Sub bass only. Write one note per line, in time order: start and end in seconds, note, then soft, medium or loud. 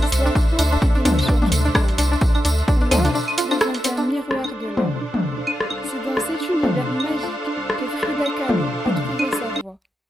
0.12 0.30 C2 loud
0.59 0.76 D2 loud
1.05 1.23 D2 medium
1.52 1.70 D2 loud
1.98 2.16 C2 loud
2.45 2.63 D2 loud
2.91 3.09 D2 medium
4.31 4.49 D2 medium
4.77 4.95 D2 medium
5.24 5.42 D2 medium
5.70 5.88 C2 loud
6.17 6.35 D2 loud
6.63 6.81 D2 medium
7.10 7.28 D2 medium
7.56 7.74 C2 loud
8.03 8.21 D2 loud
8.49 8.67 D2 medium
8.96 9.14 D2 medium
9.42 9.60 C2 loud